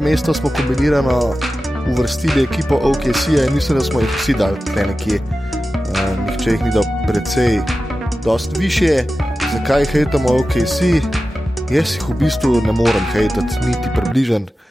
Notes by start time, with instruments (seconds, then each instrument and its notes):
Already playing: analog synth bass B1, ambient pad D#3 F#3 B3 F#4, soft synth lead C#5
0.02 synth arpeggio sound B3
0.13 synth arpeggio sound B3, kick
0.24 synth arpeggio sound A#3, closed hi-hat, low conga
0.35 analog synth bass B1, synth arpeggio sound A#3, soft synth lead B4, cross-stick, closed hi-hat
0.46 open hi-hat
0.56 clap
0.67 closed hi-hat
0.74 analog synth bass F#1, soft synth lead A#4, cross-stick, closed hi-hat
0.78 synth arpeggio sound D#4, kick, closed hi-hat
0.82 closed hi-hat
0.99 analog synth bass B1, synth arpeggio sound A#3
1.10 kick, cross-stick
1.21 analog synth bass B1, closed hi-hat
1.32 synth arpeggio sound D#4, closed hi-hat
1.35 closed hi-hat
1.39 clap, closed hi-hat
1.43 synth arpeggio sound B3, closed hi-hat
1.46 closed hi-hat
1.50 closed hi-hat
1.53 synth arpeggio sound B3, closed hi-hat
1.59 cross-stick
1.64 analog synth bass D2, ambient pad D3 F#3 A3 F#4, synth arpeggio sound D4, soft synth lead D5, closed hi-hat
1.75 synth arpeggio sound A3
1.86 synth arpeggio sound A3, kick
1.91 kick
1.97 kick, cross-stick, closed hi-hat
2.02 kick
2.07 analog synth bass D2, closed hi-hat
2.18 open hi-hat
2.29 synth arpeggio sound F#4, soft synth lead D5, kick, cross-stick, clap
2.32 cross-stick
2.34 cross-stick
2.37 cross-stick, closed hi-hat
2.51 analog synth bass D2, synth arpeggio sound A3
2.61 closed hi-hat
2.72 cross-stick
2.83 analog synth bass D1, synth arpeggio sound F#4, soft synth lead C#5
2.94 synth arpeggio sound D4, closed hi-hat
3.05 synth arpeggio sound D4, closed hi-hat
3.10 cross-stick
3.15 analog synth bass D2, synth arpeggio sound D4, kick, clap
3.26 synth arpeggio sound A3, soft synth lead D5, open hi-hat
3.37 synth arpeggio sound A3, soft synth lead C#5, kick, closed hi-hat
3.40 closed hi-hat
3.42 closed hi-hat
3.45 cross-stick, closed hi-hat
3.48 closed hi-hat
3.50 closed hi-hat
3.53 closed hi-hat
3.56 soft synth lead B4, kick, closed hi-hat
3.69 closed hi-hat, low conga
3.80 analog synth bass D2, synth arpeggio sound F#4, soft synth lead A4, closed hi-hat
3.91 cross-stick, open hi-hat
4.02 synth arpeggio sound A3, kick, clap
4.07 clap
4.12 clap, closed hi-hat
4.18 clap
4.23 analog synth bass A1, closed hi-hat
4.34 synth arpeggio sound F#4, cross-stick
4.45 analog synth bass D2, synth arpeggio sound D4
4.56 synth arpeggio sound D4
4.61 closed hi-hat
4.66 analog synth bass D2, synth arpeggio sound D4, cross-stick, closed hi-hat
4.70 cross-stick
4.74 cross-stick
4.77 synth arpeggio sound A3, cross-stick, closed hi-hat
4.81 cross-stick
4.84 synth arpeggio sound A3, cross-stick
4.99 closed hi-hat
5.10 analog synth bass B1, ambient pad D#3 A#3 B3 F#4, synth arpeggio sound A#3, closed hi-hat
5.31 soft synth lead F5, kick
5.53 analog synth bass B1, synth arpeggio sound D#4, closed hi-hat
5.64 open hi-hat
5.74 synth arpeggio sound A#3, soft synth lead D#5, kick, cross-stick
5.85 closed hi-hat
5.88 closed hi-hat
5.91 closed hi-hat
5.93 clap, closed hi-hat
5.96 analog synth bass B1, soft synth lead F5, closed hi-hat
6.01 closed hi-hat
6.04 synth arpeggio sound D#4, closed hi-hat, open hi-hat
6.18 synth arpeggio sound B3
6.28 analog synth bass F#1, synth arpeggio sound B3, cross-stick
6.39 synth arpeggio sound B3, closed hi-hat
6.50 synth arpeggio sound A#3, closed hi-hat, low conga
6.61 analog synth bass B1, synth arpeggio sound A#3, soft synth lead F#5, kick, cross-stick
6.71 open hi-hat
6.82 closed hi-hat
7.04 synth arpeggio sound D#4, kick
7.15 closed hi-hat, low conga
7.25 analog synth bass B1, synth arpeggio sound A#3, closed hi-hat
7.36 open hi-hat
7.47 kick, cross-stick
7.58 synth arpeggio sound D#4
7.69 analog synth bass F#1, synth arpeggio sound B3, kick, clap, closed hi-hat
7.79 synth arpeggio sound B3
7.90 analog synth bass B1, synth arpeggio sound B3, cross-stick
8.01 synth arpeggio sound A#3
8.06 kick
8.12 analog synth bass B1, synth arpeggio sound A#3, closed hi-hat
8.23 closed hi-hat
8.33 analog synth bass D#2
8.44 analog synth bass D#2, closed hi-hat
8.55 analog synth bass D2, ambient pad D3 F#3 A3, synth arpeggio sound F#4, closed hi-hat
8.76 synth arpeggio sound A3, kick
8.87 closed hi-hat
8.98 analog synth bass D2, closed hi-hat
9.09 synth arpeggio sound F#4, open hi-hat
9.20 synth arpeggio sound D4, soft synth lead G#5, kick, cross-stick
9.22 cross-stick
9.25 cross-stick
9.28 synth arpeggio sound D4, cross-stick
9.36 closed hi-hat
9.41 analog synth bass D2, synth arpeggio sound D4, soft synth lead F#5, clap, closed hi-hat
9.52 synth arpeggio sound A3, open hi-hat
9.63 synth arpeggio sound A3
9.74 analog synth bass D1, cross-stick
9.84 closed hi-hat
9.95 closed hi-hat, low conga
10.06 analog synth bass D2, synth arpeggio sound F#4, soft synth lead E5, kick, cross-stick
10.17 open hi-hat
10.28 synth arpeggio sound A3, soft synth lead D5, closed hi-hat
10.38 closed hi-hat
10.49 soft synth lead C#5, kick
10.60 synth arpeggio sound F#4, closed hi-hat, low conga
10.71 analog synth bass D2, synth arpeggio sound D4, closed hi-hat
10.82 synth arpeggio sound D4, open hi-hat
10.92 synth arpeggio sound D4, kick, cross-stick
11.03 synth arpeggio sound A3, closed hi-hat
11.14 analog synth bass A1, synth arpeggio sound A3, kick, clap, closed hi-hat
11.35 analog synth bass D2, cross-stick
11.46 kick
11.57 analog synth bass D2, synth arpeggio sound F#4, closed hi-hat
11.68 cross-stick, closed hi-hat
11.79 analog synth bass F#2, synth arpeggio sound A3
11.89 analog synth bass F#2, closed hi-hat
12.00 analog synth bass B1, ambient pad D#3 A#3 B3 F#4, closed hi-hat
12.11 synth arpeggio sound D#4
12.22 synth arpeggio sound B3, soft synth lead D#5, kick
12.33 synth arpeggio sound B3, closed hi-hat
12.43 analog synth bass B1, synth arpeggio sound B3, soft synth lead A#5, closed hi-hat
12.54 synth arpeggio sound A#3, open hi-hat
12.65 synth arpeggio sound A#3, kick, cross-stick
12.76 closed hi-hat
12.87 analog synth bass B1, soft synth lead G#5, clap, closed hi-hat
12.89 clap
12.92 clap
12.95 clap
12.97 clap, open hi-hat
13.00 clap
13.03 clap
13.05 synth arpeggio sound F#4, clap
13.19 analog synth bass F#1, cross-stick
13.30 synth arpeggio sound A#3, closed hi-hat
13.41 closed hi-hat, low conga
13.51 analog synth bass B1, soft synth lead F#5, kick
13.57 cross-stick
13.62 synth arpeggio sound D#4, open hi-hat
13.73 synth arpeggio sound B3, closed hi-hat
13.84 synth arpeggio sound B3
13.95 synth arpeggio sound B3, kick
14.05 synth arpeggio sound A#3, closed hi-hat, low conga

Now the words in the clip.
mesto smo kombinirano uvrstili ekipo OKC-ja in mislim, da smo jih vsi dali tle nekje. Uh, nihče jih ni dal precej, dost više. Zakaj hejtamo OKC? Jaz jih v bistvu ne morem hejtati, niti približen,